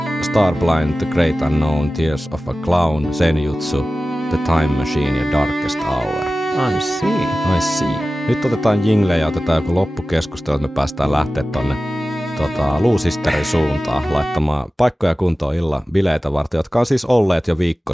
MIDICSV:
0, 0, Header, 1, 3, 480
1, 0, Start_track
1, 0, Tempo, 1000000
1, 1450, Time_signature, 4, 2, 24, 8
1, 6908, End_track
2, 0, Start_track
2, 0, Title_t, "Cello"
2, 0, Program_c, 0, 42
2, 29, Note_on_c, 0, 62, 80
2, 253, Note_off_c, 0, 62, 0
2, 256, Note_on_c, 0, 60, 84
2, 1193, Note_off_c, 0, 60, 0
2, 1713, Note_on_c, 0, 59, 85
2, 2420, Note_on_c, 0, 62, 85
2, 2428, Note_off_c, 0, 59, 0
2, 2778, Note_on_c, 0, 64, 86
2, 2785, Note_off_c, 0, 62, 0
2, 2892, Note_on_c, 0, 66, 96
2, 2899, Note_off_c, 0, 64, 0
2, 3368, Note_off_c, 0, 66, 0
2, 3371, Note_on_c, 0, 64, 91
2, 3845, Note_on_c, 0, 62, 74
2, 3852, Note_off_c, 0, 64, 0
2, 4089, Note_on_c, 0, 60, 77
2, 4096, Note_off_c, 0, 62, 0
2, 5050, Note_off_c, 0, 60, 0
2, 5535, Note_on_c, 0, 63, 74
2, 6234, Note_off_c, 0, 63, 0
2, 6262, Note_on_c, 0, 63, 76
2, 6735, Note_on_c, 0, 66, 80
2, 6743, Note_off_c, 0, 63, 0
2, 6908, Note_off_c, 0, 66, 0
2, 6908, End_track
3, 0, Start_track
3, 0, Title_t, "Steel-string acoustic guitar"
3, 0, Program_c, 1, 25
3, 0, Note_on_c, 1, 48, 59
3, 0, Note_on_c, 1, 57, 53
3, 0, Note_on_c, 1, 60, 46
3, 256, Note_off_c, 1, 60, 0
3, 258, Note_off_c, 1, 57, 0
3, 260, Note_on_c, 1, 57, 54
3, 266, Note_on_c, 1, 60, 54
3, 268, Note_on_c, 1, 64, 57
3, 1212, Note_off_c, 1, 57, 0
3, 1214, Note_on_c, 1, 57, 50
3, 1422, Note_off_c, 1, 48, 0
3, 1428, Note_off_c, 1, 60, 0
3, 1456, Note_on_c, 1, 50, 65
3, 1457, Note_off_c, 1, 64, 0
3, 1459, Note_on_c, 1, 62, 57
3, 1463, Note_on_c, 1, 66, 55
3, 1696, Note_off_c, 1, 66, 0
3, 1698, Note_on_c, 1, 66, 59
3, 2180, Note_off_c, 1, 62, 0
3, 2181, Note_off_c, 1, 66, 0
3, 2182, Note_on_c, 1, 62, 56
3, 2183, Note_on_c, 1, 66, 63
3, 2894, Note_off_c, 1, 57, 0
3, 3124, Note_off_c, 1, 62, 0
3, 3130, Note_on_c, 1, 62, 47
3, 3340, Note_off_c, 1, 62, 0
3, 3364, Note_off_c, 1, 50, 0
3, 3370, Note_on_c, 1, 50, 66
3, 3375, Note_on_c, 1, 60, 50
3, 3389, Note_off_c, 1, 66, 0
3, 3611, Note_off_c, 1, 60, 0
3, 3619, Note_on_c, 1, 60, 49
3, 4093, Note_off_c, 1, 60, 0
3, 4097, Note_on_c, 1, 60, 49
3, 4101, Note_on_c, 1, 66, 61
3, 5045, Note_off_c, 1, 60, 0
3, 5050, Note_on_c, 1, 60, 45
3, 5261, Note_off_c, 1, 60, 0
3, 5267, Note_off_c, 1, 66, 0
3, 5291, Note_off_c, 1, 50, 0
3, 5292, Note_on_c, 1, 47, 55
3, 5295, Note_on_c, 1, 57, 54
3, 5297, Note_on_c, 1, 63, 52
3, 5302, Note_on_c, 1, 66, 54
3, 5527, Note_off_c, 1, 63, 0
3, 5533, Note_on_c, 1, 63, 47
3, 6012, Note_off_c, 1, 63, 0
3, 6017, Note_off_c, 1, 66, 0
3, 6018, Note_off_c, 1, 57, 0
3, 6019, Note_on_c, 1, 57, 54
3, 6023, Note_on_c, 1, 63, 48
3, 6023, Note_on_c, 1, 66, 57
3, 6908, Note_off_c, 1, 47, 0
3, 6908, Note_off_c, 1, 57, 0
3, 6908, Note_off_c, 1, 63, 0
3, 6908, Note_off_c, 1, 66, 0
3, 6908, End_track
0, 0, End_of_file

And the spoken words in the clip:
Starblind, The Great Unknown, Tears of a Clown, Senjutsu, The Time Machine ja Darkest Hour. I see. I see. Nyt otetaan jingle ja otetaan joku loppukeskustelu, että me päästään lähteä tonne tota, Luusisterin suuntaan laittamaan paikkoja kuntoon illan bileitä varten, jotka on siis olleet jo viikko